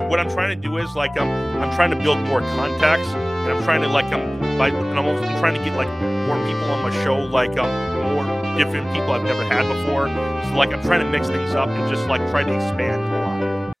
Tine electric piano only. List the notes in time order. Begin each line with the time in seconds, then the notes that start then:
0.00 F2
0.38 G2
0.64 A2
0.79 B1
1.19 C2
1.44 D2
1.59 E2
2.00 G2
2.40 D#2
2.66 E2
2.80 F2
3.05 G2
3.19 F2
3.60 A2
4.00 C2
4.26 C#2
4.40 D2
4.65 F#2
4.80 G2
5.20 A2
5.61 F#2
5.86 E2
6.01 G2
6.26 B2
6.41 A2
6.82 G2
7.22 A#1
7.47 B1
7.62 C2
7.87 E2
8.02 G2
8.43 G2
8.83 F#2
9.08 G2
9.23 G#2
9.48 G2
9.64 F2
10.03 D#2
10.43 C2
10.70 C#2
10.84 D2
11.10 E2
11.25 F#2
11.65 A2
12.06 F2
12.31 F#2
12.46 G2
12.72 F2
12.87 A2
13.27 G2
13.67 A#1